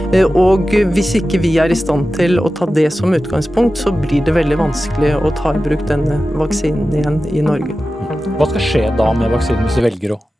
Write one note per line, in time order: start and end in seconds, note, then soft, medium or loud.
0.00 2.64 G1 medium
0.00 2.63 G3 medium
0.00 2.63 D4 medium
0.00 2.63 F4 medium
0.00 2.63 A#4 medium
0.12 0.20 A#2 medium
0.28 0.40 D3 medium
0.44 0.49 G2 medium
0.76 0.81 A#3 loud
0.92 0.97 D4 medium
1.08 1.16 A#2 medium
1.24 1.36 D3 medium
1.39 1.44 G2 medium
1.71 1.76 A#3 loud
1.87 1.92 D4 medium
2.03 2.11 A#2 medium
2.19 2.31 D3 medium
2.35 2.40 G2 medium
2.67 7.75 F1 medium
2.67 2.72 G#3 loud
2.67 7.74 D#4 medium
2.67 7.74 F4 medium
2.67 7.74 G#4 medium
2.83 2.88 C4 medium
2.99 3.07 G#2 medium
3.15 3.27 C3 medium
3.31 3.36 F2 medium
3.63 3.68 G#3 medium
3.79 3.84 C4 medium
3.95 4.03 G#2 medium
4.11 4.23 C3 medium
4.27 4.32 F2 medium
4.59 4.64 G#3 medium
4.75 4.80 C4 medium
4.91 4.99 G#2 medium
5.07 5.19 C3 medium
5.23 5.27 F2 medium
5.55 5.59 G#3 loud
5.71 5.75 C4 medium
5.86 5.94 G#2 medium
6.03 6.14 C3 medium
6.18 6.23 F2 medium
6.50 6.55 G#3 medium
6.66 6.71 C4 medium
6.82 6.90 G#2 medium
6.98 7.10 C3 medium
7.14 7.19 F2 medium
7.46 7.51 G#3 loud
7.62 7.67 C4 medium
7.78 9.80 C2 medium
7.78 7.83 C2 medium
7.78 9.80 C4 medium
7.78 8.76 G4 medium
7.78 9.80 A#4 medium
7.78 9.80 D#5 medium
7.78 9.80 G5 medium
8.10 8.15 D#3 loud
8.26 8.31 G3 medium
8.42 8.50 D#2 medium
8.58 8.70 G2 medium
8.74 8.78 C2 medium
8.74 9.71 F4 medium
9.06 9.10 D#3 medium
9.21 9.26 G3 medium
9.37 9.45 D#2 medium
9.53 9.65 G2 medium
9.69 9.74 C2 medium
9.69 9.80 G#4 loud